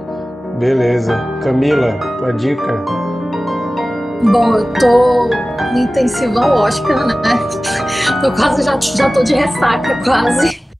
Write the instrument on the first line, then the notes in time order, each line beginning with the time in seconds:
upright piano
Already playing: D#1 D#2 F#3 A#3 D#4 F#4 D#5
0.07 F#3 A#3 D#4
0.43 F#3 A#3 D#4
0.77 F#3 A#3 D#4
1.07 D#1 D#2 G5 D#6 G6
1.27 G3
1.41 D#4
1.59 G3
1.71 A#3 F5 F6
1.88 D#4
2.01 G2 D#5 D#6
2.18 G3
2.32 D4
2.47 G3
2.58 A#3 D5 D6
2.75 D4
2.87 F1 F2 C5 C6
3.04 G#3
3.20 D4
3.33 G#3 A#4 A#5
3.47 A#3 C5 C6
3.64 D4
3.77 A#3 A#4 F5 A#5
3.95 D4
4.11 G#3
4.26 A#3 D5 D6
4.42 D4 A#4 A#5
4.61 G#3
4.75 D#1 D#2 A#5 G6 A#6
4.93 G3
5.06 D#4
5.20 G3
5.32 A#3 G#5 G#6
5.48 D#4
5.59 D2 G5 G6
5.75 G#3
5.88 F4
6.03 G#3
6.14 A#3 F5 F6
6.31 F4
6.42 D#1 D#2 D#5 A#5 D#6
6.58 G3
6.71 D#4
6.85 G3 D5 D6
6.97 A#3 D#5 D#6
7.13 D#4
7.26 A#3 D5 D6
7.40 D#4
7.53 G3
7.66 A#3 G5 G6
7.79 D#4 D#5 D#6
7.95 G3
8.07 F#1 F#5 D#6 F#6
8.23 F#3
8.39 D#4
8.55 F#3
8.70 A#3
8.87 D#4
8.99 G#1 C#6 G#6 C#7
9.17 F3
9.30 D#4
9.45 F3
9.55 B3 B5 B6
9.73 D#4
9.84 A#1 A#5 F6 A#6
10.00 F3
10.15 D4
10.27 F3 G#5 G#6
10.39 A#3 F#5 F#6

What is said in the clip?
Beleza. Camila, tua dica? Bom, eu tô no intensivão Oscar, né? Tô quase, já, já tô de ressaca, quase.